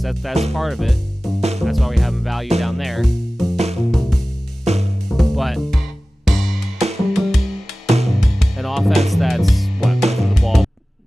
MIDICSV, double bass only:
0, 0, Header, 1, 2, 480
1, 0, Start_track
1, 0, Tempo, 536673
1, 1763, Time_signature, 4, 2, 24, 8
1, 9521, End_track
2, 0, Start_track
2, 0, Title_t, "Double bass"
2, 0, Program_c, 0, 43
2, 0, Note_on_c, 0, 35, 80
2, 117, Note_off_c, 0, 35, 0
2, 316, Note_on_c, 0, 38, 79
2, 600, Note_off_c, 0, 38, 0
2, 710, Note_on_c, 0, 31, 72
2, 930, Note_off_c, 0, 31, 0
2, 1115, Note_on_c, 0, 43, 74
2, 1266, Note_off_c, 0, 43, 0
2, 1444, Note_on_c, 0, 38, 77
2, 1735, Note_off_c, 0, 38, 0
2, 1761, Note_on_c, 0, 34, 83
2, 2046, Note_off_c, 0, 34, 0
2, 2243, Note_on_c, 0, 41, 82
2, 2607, Note_off_c, 0, 41, 0
2, 2646, Note_on_c, 0, 46, 73
2, 2863, Note_off_c, 0, 46, 0
2, 3040, Note_on_c, 0, 41, 77
2, 3335, Note_off_c, 0, 41, 0
2, 3371, Note_on_c, 0, 46, 85
2, 3511, Note_off_c, 0, 46, 0
2, 3523, Note_on_c, 0, 36, 83
2, 4137, Note_off_c, 0, 36, 0
2, 4176, Note_on_c, 0, 43, 82
2, 4458, Note_off_c, 0, 43, 0
2, 4571, Note_on_c, 0, 36, 80
2, 4642, Note_off_c, 0, 36, 0
2, 4647, Note_on_c, 0, 38, 94
2, 4934, Note_off_c, 0, 38, 0
2, 4976, Note_on_c, 0, 50, 73
2, 5048, Note_off_c, 0, 50, 0
2, 5612, Note_on_c, 0, 43, 84
2, 5895, Note_off_c, 0, 43, 0
2, 6257, Note_on_c, 0, 55, 87
2, 6394, Note_off_c, 0, 55, 0
2, 6413, Note_on_c, 0, 55, 80
2, 6560, Note_off_c, 0, 55, 0
2, 7057, Note_on_c, 0, 47, 93
2, 7194, Note_off_c, 0, 47, 0
2, 7215, Note_on_c, 0, 43, 78
2, 7807, Note_off_c, 0, 43, 0
2, 7844, Note_on_c, 0, 43, 76
2, 7917, Note_off_c, 0, 43, 0
2, 7923, Note_on_c, 0, 43, 89
2, 7997, Note_off_c, 0, 43, 0
2, 8161, Note_on_c, 0, 40, 79
2, 8301, Note_off_c, 0, 40, 0
2, 8399, Note_on_c, 0, 43, 80
2, 8614, Note_off_c, 0, 43, 0
2, 8791, Note_on_c, 0, 47, 95
2, 8941, Note_off_c, 0, 47, 0
2, 9108, Note_on_c, 0, 43, 84
2, 9401, Note_off_c, 0, 43, 0
2, 9434, Note_on_c, 0, 43, 101
2, 9521, Note_off_c, 0, 43, 0
2, 9521, End_track
0, 0, End_of_file